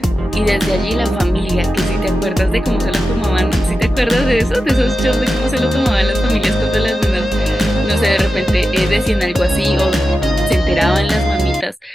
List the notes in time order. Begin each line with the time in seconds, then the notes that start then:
0.03 F1 F3 D#4 G4 G#4 D#5, kick, closed hi-hat
0.18 F3
0.33 F1 F3, closed hi-hat
0.47 C4, closed hi-hat
0.62 F1 F3, snare, closed hi-hat
0.76 G#3
0.91 C2 F3, closed hi-hat
1.06 G#3, closed hi-hat
1.20 F1 F3, kick, closed hi-hat
1.35 F3
1.49 F1 F3, closed hi-hat
1.64 C4, closed hi-hat
1.78 F1 F3, snare, closed hi-hat
1.93 G#3
2.07 F1 F3, closed hi-hat
2.22 G#3, closed hi-hat
2.37 F1 F3, kick, closed hi-hat
2.51 F3
2.66 F1 F3, closed hi-hat
2.80 C4, closed hi-hat
2.95 F1 F3, snare, closed hi-hat
3.09 G#3
3.24 C2 F3, closed hi-hat
3.38 G#3, closed hi-hat
3.53 F1 F3, kick, snare, closed hi-hat
3.67 F3
3.82 F1 F3, kick, closed hi-hat
3.96 C4, closed hi-hat
4.11 F1 F3, snare, closed hi-hat
4.26 G#3
4.40 F1 F3, kick, closed hi-hat
4.55 G#3, closed hi-hat
4.69 G#1 G#3 A#3 C5, kick, closed hi-hat
4.84 G#3
4.98 G#1 G#3, closed hi-hat
5.13 D#4, closed hi-hat
5.27 G#1 G#3, snare, closed hi-hat
5.42 C4
5.57 D#2 G#3 C5, closed hi-hat
5.71 C4, closed hi-hat
5.86 G#1 G#3, kick, closed hi-hat
6.00 G#3
6.14 G#1 G#3, closed hi-hat
6.29 D#4, closed hi-hat
6.44 G#1 G#3 C5, snare, closed hi-hat
6.59 C4
6.73 G#1 G#3, closed hi-hat
6.88 C4, closed hi-hat
7.02 G#1 G#3, kick, closed hi-hat
7.17 G#3
7.32 G#1 G#3, closed hi-hat
7.46 D#4, closed hi-hat
7.61 G#1 G#3, snare, closed hi-hat
7.75 C4
7.90 D#2 G#3, closed hi-hat
8.04 C4, closed hi-hat
8.19 G#1 G#3, kick, snare, closed hi-hat
8.34 G#3
8.48 G#1 G#3, kick, closed hi-hat
8.63 D#4, closed hi-hat
8.77 G#1 G#3, snare, closed hi-hat
8.92 C4
9.06 G#1 G#3, kick, closed hi-hat
9.21 C4, closed hi-hat
9.35 C#2 C#3 C#4 D#4 F4 C#5, kick, closed hi-hat
9.50 C#4
9.65 C#2 C#4, closed hi-hat
9.79 G#4, closed hi-hat
9.94 C#2 C#4, snare, closed hi-hat
10.09 F4
10.23 G#1 C#4 D#5, closed hi-hat
10.38 F4, closed hi-hat
10.52 C#2 C#4, kick, closed hi-hat
10.67 C#4
10.81 C#2 C#4, closed hi-hat
10.96 G#4, closed hi-hat
11.10 C#2 C#4 F5, snare, closed hi-hat
11.25 F4
11.39 C#2 C#4, closed hi-hat
11.54 F4, closed hi-hat